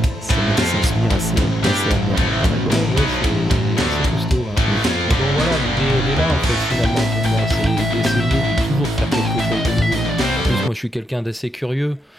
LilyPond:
<<
  \new Staff \with { instrumentName = "Lead electric guitar" } { \time 4/4 \key a \minor \tempo 4 = 112 r1 | r1 | r1 | r8 e''16 g''16 e''16 e''16 g''16 e''16 e''16 g''16 e''16 e''16 g''16 e''16 e''8 |
r4 a''16 g''16 e''16 dis''16 d''16 e''16 dis''16 d''16 c''16 a'16 c''16 a'16 | }
  \new Staff \with { instrumentName = "String section" } { \time 4/4 \key a \minor << { <a e' c''>1~ | <a e' c''>1~ | <a e' c''>2~ <a e' c''>8 <g d' g''>4 <a e' c''>8 | r1 |
r1 | } \\ { a'1~ | a'1~ | a'1 | r1 |
r1 | } >> }
  \new Staff \with { instrumentName = "Distorted electric guitar" } { \clef bass \time 4/4 \key a \minor r8 <a, e a>8 <f c' f'>8 <a, e>8 <a, e>8 <a, e>8 <g d' g'>8 <a, e>8 | <a, e a>8 <a, e>8 <a, e>8 <b, fis b>8 <a, e>8 <a, e>8 <d a d'>8 <a, e>8 | r8 <a, e a>8 <f c' f'>8 <g, d g>8 <b, fis b>8 <g, d g>4 <e b e'>8 | <a, e a>8 <a, e>16 <a, e>16 <a, e>8 <a, e>16 <a, e>16 <a, e>8 <a, e>16 <a, e>16 <a, e>8 <a, e>16 <a, e>16 |
<a, e>8 <a, e>16 <a, e>16 <a, e>8 <a, e>16 <a, e>16 <a, e>8 <a, e>16 <a, e>16 <c g c'>8 <c g>16 <c g>16 | }
  \new Staff \with { instrumentName = "Distorted electric guitar" } { \clef bass \time 4/4 \key a \minor r8 <a, e a>8 <f c' f'>8 <a, e>8 <a, e>8 <a, e>8 <g d' g'>8 <a, e>8 | <a, e a>8 <a, e>8 <a, e>8 <b, fis b>8 <a, e>8 <a, e>8 <d a d'>8 <a, e>8 | r8 <a, e a>8 <f c' f'>8 <g, d g>8 <b, fis b>8 <g, d g>4 <e b e'>8 | <a, e a>8 <a, e>16 <a, e>16 <a, e>8 <a, e>16 <a, e>16 <a, e>8 <a, e>16 <a, e>16 <a, e>8 <a, e>16 <a, e>16 |
<a, e>8 <a, e>16 <a, e>16 <a, e>8 <a, e>16 <a, e>16 <a, e>8 <a, e>16 <a, e>16 <c g c'>8 <c g>16 <c g>16 | }
  \new Staff \with { instrumentName = "Picked electric bass" } { \clef bass \time 4/4 \key a \minor r8 a,,8 f,8 a,,8 a,,8 a,,8 g,8 a,,8 | a,,8 a,,8 a,,8 b,,8 a,,8 a,,8 d,8 a,,8 | r8 a,,8 f,8 g,,8 b,,8 g,,4 e,8 | a,,8 a,,8 a,,8 a,,8 a,,8 a,,8 a,,8 a,,8 |
a,,8 a,,8 a,,8 a,,8 a,,8 bes,,8 c,8 g,8 | }
  \new DrumStaff \with { instrumentName = "Drums" } \drummode { \time 4/4 <bd cymr>8 <bd cymr>8 <cymr sn>8 <bd cymr>8 <bd cymr>8 <bd cymr>8 <cymr sn>8 <bd cymr>8 | <bd cymr>8 <bd cymr>8 <cymr sn>8 <bd cymr>8 <bd cymr>8 <bd cymr>8 <cymr sn>8 <bd cymr>8 | <bd cymr>8 <bd cymr>8 <cymr sn>8 <bd cymr>8 sn16 sn8 tommh16 toml8 tomfh16 tomfh16 | <cymc bd>8 hho16 bd16 <hho sn>8 hho8 <hho bd>16 bd16 hho8 <hho sn>8 <hho bd>8 |
<hho bd>8 hho16 bd16 <hho sn>8 hho8 <hho bd>16 bd16 hho8 <hho sn>8 <hho bd>8 | }
>>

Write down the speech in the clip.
Ça m'a laissé un souvenir assez, assez amer euh, dans la Ouais, gorge. Ouais, c'est c'est costaud. Hein. Mm. Mais bon, voilà, l'idée, elle est là, en fait, finalement, pour moi. C'est d'essayer de toujours faire quelque chose de nouveau. En plus, moi, je suis quelqu'un d'assez curieux.